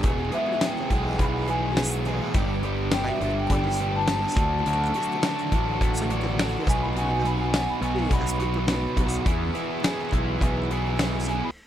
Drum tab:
HH |x-x-x-x-x-x-x-x-|x-x-x-x-x-x-x-x-|x-x-x-x-x-x-x-x-|x-x-x-x-x-x-x-x-|
TB |----x-------x---|----x-------x---|----x-------x---|----x-------x---|
SD |----oo------o---|----oo------o---|----o-------o---|----o-------o---|
BD |o-----o-o-------|o-------o-----o-|------o-o-----o-|--------o-----o-|

HH |x-x-x-x-x-x-x-x-|
TB |----x-------x---|
SD |----oo------o---|
BD |o-----o-o-------|